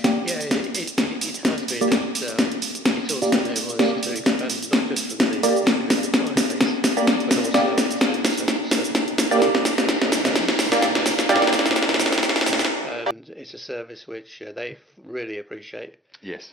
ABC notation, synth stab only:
X:1
M:4/4
L:1/16
Q:"Swing 16ths" 1/4=128
K:Gm
V:1 name="Synth stab"
[B,Gd] z12 z2 [B,Gd] | z8 z3 [B,Gd] z4 | [B,Gd] z12 z [B,Gd] z | z8 z3 [B,Gd] z4 |
[B,Gd] z12 z2 [B,Gd] | z8 z3 [B,Gd] z4 | [B,Gd] z12 z2 [B,Gd] |]